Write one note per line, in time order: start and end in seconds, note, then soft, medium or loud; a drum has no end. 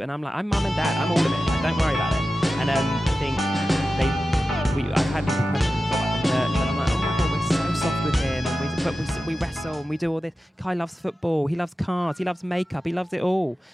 0.52 0.82 A1 medium
0.52 1.12 A4 medium
0.52 kick medium
0.52 closed hi-hat medium
0.84 1.14 A1 medium
0.84 1.05 A3 medium
0.84 1.05 C#4 medium
0.84 1.05 E4 medium
0.84 1.05 A4 medium
0.84 closed hi-hat medium
1.16 1.45 A1 medium
1.16 1.66 C#5 medium
1.16 snare medium
1.16 closed hi-hat medium
1.47 1.77 E2 medium
1.47 1.63 A3 medium
1.47 1.63 C#4 medium
1.47 1.62 E4 medium
1.47 1.62 A4 medium
1.47 kick medium
1.47 closed hi-hat medium
1.63 1.78 B4 medium
1.63 muted clean electric guitar stroke soft
1.79 2.09 A1 medium
1.79 2.43 C#5 medium
1.79 kick medium
1.79 closed hi-hat medium
1.95 2.16 A3 medium
1.95 2.16 C#4 medium
1.95 2.16 E4 medium
1.95 2.16 A4 medium
2.11 2.41 A1 medium
2.11 kick medium
2.11 closed hi-hat medium
2.42 2.72 A1 medium
2.42 3.03 B4 medium
2.42 snare loud
2.42 closed hi-hat medium
2.73 3.04 A1 medium
2.73 2.95 A3 medium
2.73 2.95 C#4 medium
2.73 2.96 E4 medium
2.73 2.96 A4 medium
2.73 closed hi-hat medium
3.06 3.36 G1 medium
3.06 3.38 A4 medium
3.06 kick medium
3.06 closed hi-hat medium
3.37 3.67 G2 medium
3.37 3.58 G3 medium
3.37 3.59 B3 medium
3.37 3.59 D4 medium
3.37 4.61 G4 medium
3.37 3.59 A4 medium
3.37 closed hi-hat soft
3.54 snare soft
3.69 3.99 G1 medium
3.69 snare medium
3.69 closed hi-hat medium
4.01 4.31 E2 medium
4.01 4.17 G3 medium
4.01 4.17 B3 medium
4.01 4.17 D4 medium
4.01 4.16 A4 medium
4.01 kick medium
4.01 closed hi-hat medium
4.17 muted clean electric guitar stroke soft
4.33 4.63 G1 medium
4.33 kick medium
4.33 closed hi-hat medium
4.49 4.70 G3 medium
4.49 4.70 B3 medium
4.49 4.70 D4 medium
4.49 4.70 A4 medium
4.65 4.95 G1 medium
4.65 kick medium
4.65 closed hi-hat medium
4.96 5.26 G1 medium
4.96 snare loud
4.96 closed hi-hat medium
5.27 5.57 G2 medium
5.27 5.49 G3 medium
5.27 5.49 B3 medium
5.27 5.49 D4 medium
5.27 5.49 A4 medium
5.27 closed hi-hat soft
5.55 5.61 G#4 medium
5.60 5.90 A1 medium
5.60 6.20 A4 medium
5.60 kick medium
5.60 closed hi-hat medium
5.91 6.21 A1 medium
5.91 6.12 A3 medium
5.91 6.13 C#4 medium
5.91 6.13 E4 medium
5.91 6.13 A4 medium
5.91 closed hi-hat medium
6.23 6.53 A1 medium
6.23 6.88 C#5 medium
6.23 snare medium
6.23 closed hi-hat medium
6.54 6.85 E2 medium
6.54 6.71 A3 medium
6.54 6.70 C#4 medium
6.54 6.70 E4 medium
6.54 6.69 A4 medium
6.54 kick medium
6.54 closed hi-hat medium
6.71 muted clean electric guitar stroke soft
6.87 7.16 A1 medium
6.87 7.47 C#5 medium
6.87 kick medium
6.87 closed hi-hat medium
7.02 7.24 A3 medium
7.02 7.24 C#4 medium
7.02 7.24 E4 medium
7.02 7.23 A4 medium
7.19 7.48 A1 medium
7.19 kick medium
7.19 closed hi-hat medium
7.50 7.79 A1 medium
7.50 8.15 E5 medium
7.50 snare loud
7.50 closed hi-hat medium
7.81 8.11 A1 medium
7.81 8.02 A3 medium
7.81 8.03 C#4 medium
7.81 8.03 E4 medium
7.81 8.03 A4 medium
7.81 closed hi-hat medium
8.14 8.43 E1 medium
8.14 10.33 G#5 medium
8.14 kick medium
8.14 closed hi-hat medium
8.45 8.75 E2 medium
8.45 8.66 G#3 medium
8.45 8.66 B3 medium
8.45 8.66 E4 medium
8.45 8.67 G#4 medium
8.45 closed hi-hat medium
8.76 9.06 E1 medium
8.76 snare medium
8.76 closed hi-hat medium
9.09 9.38 D2 medium
9.09 9.24 G#3 medium
9.09 9.24 B3 medium
9.09 9.23 E4 medium
9.09 9.23 G#4 medium
9.09 kick medium
9.09 closed hi-hat medium
9.24 muted clean electric guitar stroke soft
9.41 9.70 E1 medium
9.41 kick medium
9.41 closed hi-hat medium
9.56 9.78 G#3 medium
9.56 9.78 B3 medium
9.56 9.77 E4 medium
9.56 9.77 G#4 medium
9.71 10.01 E1 medium
9.71 closed hi-hat medium
10.04 10.34 E1 medium
10.04 kick soft
10.35 10.65 E2 medium
10.35 10.56 G#3 medium
10.35 10.57 B3 medium
10.35 10.57 E4 medium
10.35 10.57 G#4 medium
10.35 kick medium
10.52 snare medium